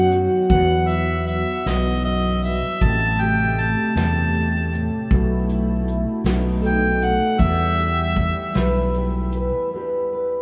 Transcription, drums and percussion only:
0.11 closed hi-hat soft
0.50 kick medium
0.50 closed hi-hat medium
0.89 closed hi-hat soft
1.27 closed hi-hat soft
1.66 snare medium
1.66 closed hi-hat medium
2.05 closed hi-hat soft
2.43 closed hi-hat soft
2.81 kick medium
2.81 closed hi-hat medium
3.20 closed hi-hat soft
3.58 closed hi-hat soft
3.96 snare medium
3.96 closed hi-hat medium
4.34 closed hi-hat soft
4.73 closed hi-hat soft
5.11 kick medium
5.11 closed hi-hat medium
5.49 closed hi-hat soft
5.88 closed hi-hat soft
6.25 snare medium
6.25 closed hi-hat medium
6.63 closed hi-hat soft
7.01 closed hi-hat soft
7.39 kick medium
7.39 closed hi-hat medium
7.78 closed hi-hat soft
8.16 kick medium
8.16 closed hi-hat soft
8.54 snare medium
8.54 closed hi-hat medium
8.94 closed hi-hat soft
9.32 closed hi-hat soft

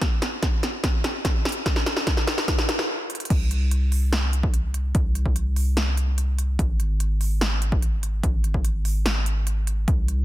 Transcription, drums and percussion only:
0.01 kick medium
0.01 snare medium
0.01 closed hi-hat medium
0.22 snare medium
0.22 closed hi-hat medium
0.43 kick loud
0.43 snare medium
0.43 closed hi-hat medium
0.63 snare medium
0.63 closed hi-hat medium
0.84 kick loud
0.84 snare medium
0.84 closed hi-hat medium
1.04 snare medium
1.04 closed hi-hat medium
1.25 kick loud
1.25 snare medium
1.25 closed hi-hat medium
1.45 snare medium
1.45 closed hi-hat soft
1.49 closed hi-hat medium
1.52 closed hi-hat medium
1.66 kick loud
1.66 snare medium
1.66 closed hi-hat medium
1.76 snare medium
1.86 snare medium
1.86 closed hi-hat medium
1.97 snare medium
2.07 kick loud
2.07 snare medium
2.07 closed hi-hat medium
2.17 snare medium
2.27 snare loud
2.27 closed hi-hat medium
2.38 snare medium
2.48 kick loud
2.48 snare loud
2.48 closed hi-hat medium
2.58 snare medium
2.69 snare loud
2.69 closed hi-hat medium
2.79 snare medium
3.10 closed hi-hat medium
3.15 closed hi-hat medium
3.20 closed hi-hat medium
3.25 closed hi-hat medium
3.30 kick loud
3.30 closed hi-hat medium
3.30 crash loud
3.51 closed hi-hat medium
3.71 closed hi-hat medium
3.92 open hi-hat medium
4.13 snare loud
4.13 closed hi-hat medium
4.33 closed hi-hat medium
4.43 kick loud
4.54 closed hi-hat medium
4.74 closed hi-hat medium
4.95 kick loud
4.95 closed hi-hat medium
5.15 closed hi-hat medium
5.26 kick medium
5.36 closed hi-hat medium
5.56 open hi-hat medium
5.77 snare loud
5.77 closed hi-hat medium
5.97 closed hi-hat medium
6.18 closed hi-hat medium
6.39 closed hi-hat medium
6.59 kick loud
6.59 closed hi-hat medium
6.80 closed hi-hat medium
7.00 closed hi-hat medium
7.21 open hi-hat medium
7.41 snare loud
7.41 closed hi-hat medium
7.62 closed hi-hat medium
7.72 kick loud
7.82 closed hi-hat medium
8.03 closed hi-hat medium
8.23 kick loud
8.23 closed hi-hat medium
8.44 closed hi-hat medium
8.54 kick medium
8.65 closed hi-hat medium
8.85 open hi-hat medium
9.06 snare loud
9.06 closed hi-hat medium
9.26 closed hi-hat medium
9.47 closed hi-hat medium
9.67 closed hi-hat medium
9.88 kick loud
9.88 closed hi-hat medium
10.08 closed hi-hat medium

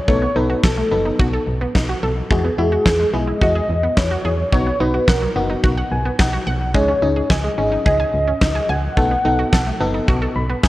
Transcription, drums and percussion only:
0.08 kick loud
0.63 kick loud
0.63 snare loud
1.19 kick loud
1.75 kick loud
1.75 snare loud
2.30 kick loud
2.86 kick loud
2.86 snare loud
3.42 kick loud
3.97 kick loud
3.97 snare loud
4.52 kick medium
5.08 kick loud
5.08 snare loud
5.64 kick loud
6.19 kick loud
6.19 snare loud
6.75 kick loud
7.30 kick loud
7.30 snare loud
7.86 kick loud
8.41 kick loud
8.41 snare loud
8.97 kick loud
9.52 kick loud
9.52 snare loud
10.08 kick loud
10.64 kick loud
10.64 snare loud

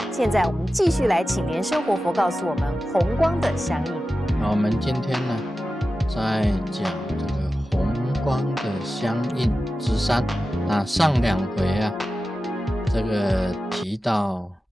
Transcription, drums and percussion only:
0.01 clap loud
0.01 closed hi-hat medium
0.24 closed hi-hat soft
0.44 closed hi-hat medium
0.67 closed hi-hat medium
0.87 kick loud
0.87 closed hi-hat medium
1.10 closed hi-hat soft
1.29 closed hi-hat medium
1.53 closed hi-hat medium
1.73 clap loud
1.73 closed hi-hat medium
1.96 closed hi-hat soft
2.15 closed hi-hat medium
2.39 closed hi-hat medium
2.58 kick loud
2.58 closed hi-hat medium
2.81 closed hi-hat soft
3.01 kick loud
3.01 closed hi-hat medium
3.24 closed hi-hat medium
3.44 clap loud
3.44 closed hi-hat medium
3.67 closed hi-hat soft
3.86 closed hi-hat medium
4.09 closed hi-hat soft
4.29 kick loud
4.29 closed hi-hat medium
4.52 closed hi-hat soft
4.72 closed hi-hat medium
4.95 closed hi-hat soft
5.15 clap loud
5.15 closed hi-hat medium
5.38 closed hi-hat soft
5.57 closed hi-hat medium
5.81 kick medium
5.81 closed hi-hat medium
6.00 kick loud
6.00 closed hi-hat medium
6.43 kick loud
6.43 closed hi-hat medium
6.67 closed hi-hat medium
6.86 clap loud
6.86 closed hi-hat medium
7.09 closed hi-hat soft
7.29 closed hi-hat medium
7.52 closed hi-hat soft
7.72 kick loud
7.72 closed hi-hat medium
7.95 closed hi-hat soft
8.15 closed hi-hat medium
8.38 closed hi-hat medium
8.58 clap loud
8.58 closed hi-hat medium
8.81 closed hi-hat soft
9.01 closed hi-hat medium
9.24 closed hi-hat soft
9.43 kick loud
9.43 closed hi-hat medium
9.67 closed hi-hat soft
9.87 kick loud
9.87 closed hi-hat medium
10.10 closed hi-hat medium
10.29 clap loud
10.29 closed hi-hat medium
10.53 closed hi-hat soft
10.72 closed hi-hat medium
10.96 closed hi-hat soft
11.15 kick loud
11.15 closed hi-hat medium
11.39 closed hi-hat soft
11.58 closed hi-hat medium
11.82 closed hi-hat medium
12.01 clap loud
12.01 closed hi-hat medium
12.25 closed hi-hat soft
12.44 closed hi-hat medium
12.67 kick medium
12.67 closed hi-hat medium
12.87 kick loud
12.87 closed hi-hat medium
13.30 kick loud
13.30 closed hi-hat medium
13.53 closed hi-hat medium
13.72 clap loud
13.72 closed hi-hat medium

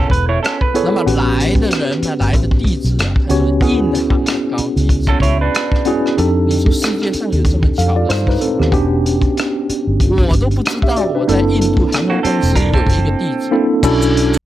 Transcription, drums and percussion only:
0.10 kick medium
0.10 closed hi-hat medium
0.44 cross-stick loud
0.44 closed hi-hat medium
0.61 kick medium
0.75 closed hi-hat medium
1.07 closed hi-hat medium
1.40 closed hi-hat medium
1.55 kick medium
1.55 closed hi-hat soft
1.71 cross-stick medium
1.71 closed hi-hat medium
1.91 cross-stick soft
2.03 closed hi-hat medium
2.21 closed hi-hat soft
2.33 kick medium
2.33 closed hi-hat medium
2.51 kick medium
2.64 kick medium
2.64 closed hi-hat medium
2.85 closed hi-hat soft
2.99 cross-stick medium
2.99 closed hi-hat medium
3.16 kick medium
3.30 closed hi-hat medium
3.61 kick medium
3.61 closed hi-hat medium
3.95 closed hi-hat medium
4.10 kick medium
4.26 cross-stick medium
4.26 closed hi-hat medium
4.58 closed hi-hat soft
4.77 closed hi-hat soft
4.89 kick medium
4.89 closed hi-hat medium
5.07 kick medium
5.20 kick medium
5.20 closed hi-hat medium
5.55 cross-stick loud
5.55 closed hi-hat medium
5.72 kick medium
5.72 cross-stick soft
5.85 closed hi-hat medium
6.06 cross-stick soft
6.18 closed hi-hat medium
6.51 closed hi-hat medium
6.66 kick medium
6.82 cross-stick medium
6.82 closed hi-hat medium
7.02 cross-stick soft
7.13 closed hi-hat soft
7.32 closed hi-hat soft
7.45 kick medium
7.45 closed hi-hat medium
7.63 kick medium
7.79 closed hi-hat medium
8.10 cross-stick loud
8.10 closed hi-hat medium
8.27 kick medium
8.27 cross-stick soft
8.41 closed hi-hat medium
8.62 cross-stick soft
8.72 kick medium
8.72 closed hi-hat medium
9.06 closed hi-hat medium
9.22 kick medium
9.22 closed hi-hat soft
9.37 cross-stick medium
9.37 closed hi-hat medium
9.70 closed hi-hat medium
10.00 kick medium
10.00 closed hi-hat medium
10.18 kick medium
10.31 kick medium
10.31 closed hi-hat medium
10.51 closed hi-hat soft
10.65 cross-stick loud
10.65 closed hi-hat medium
10.82 kick medium
10.96 closed hi-hat medium
11.29 closed hi-hat medium
11.61 closed hi-hat medium
11.77 kick medium
11.92 cross-stick medium
11.92 closed hi-hat medium
12.25 closed hi-hat medium
12.56 kick medium
12.56 closed hi-hat medium
12.74 kick medium
12.87 kick medium
12.87 closed hi-hat medium
13.83 kick loud
13.83 crash loud
13.83 maracas medium
14.02 maracas soft
14.17 closed hi-hat medium
14.34 maracas soft

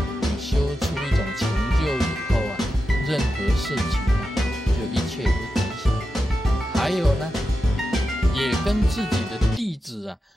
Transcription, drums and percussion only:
0.08 ride medium
0.22 snare loud
0.22 ride medium
0.37 ride medium
0.52 kick loud
0.52 ride medium
0.67 ride medium
0.81 snare loud
0.81 ride medium
0.97 ride medium
1.11 kick loud
1.11 ride medium
1.26 ride medium
1.41 snare loud
1.41 ride medium
1.56 kick medium
1.56 ride medium
1.71 kick loud
1.71 ride medium
1.86 ride medium
2.00 snare loud
2.00 ride loud
2.15 ride medium
2.29 kick loud
2.29 ride medium
2.45 ride medium
2.59 snare loud
2.59 ride medium
2.74 kick medium
2.74 ride medium
2.88 kick loud
2.88 ride medium
3.03 ride medium
3.18 snare loud
3.18 ride medium
3.33 ride medium
3.48 kick loud
3.48 ride medium
3.63 ride medium
3.77 snare loud
3.77 ride medium
3.92 kick medium
3.92 ride medium
4.07 kick loud
4.07 ride medium
4.22 ride medium
4.37 snare loud
4.37 ride medium
4.52 snare soft
4.52 ride medium
4.66 kick loud
4.66 ride medium
4.81 ride medium
4.96 snare loud
4.96 ride medium
5.11 ride medium
5.26 kick loud
5.26 ride medium
5.41 ride medium
5.56 snare loud
5.56 ride medium
5.71 ride medium
5.85 kick loud
5.85 ride medium
6.00 ride medium
6.15 snare loud
6.15 ride medium
6.30 kick medium
6.30 ride medium
6.45 kick loud
6.45 ride medium
6.60 ride medium
6.75 snare loud
6.75 ride medium
6.90 snare soft
6.90 ride medium
7.05 kick loud
7.05 ride loud
7.20 ride medium
7.34 snare loud
7.34 ride loud
7.49 kick medium
7.49 ride medium
7.63 kick loud
7.63 ride medium
7.78 ride medium
7.93 snare loud
7.93 ride medium
8.08 snare soft
8.08 ride medium
8.22 kick loud
8.22 ride medium
8.38 ride medium
8.52 snare loud
8.52 ride medium
8.67 kick medium
8.67 ride medium
8.82 kick loud
8.82 ride medium
8.97 ride medium
9.12 snare loud
9.12 ride medium
9.26 ride medium
9.41 kick loud
9.41 snare medium
9.52 snare medium

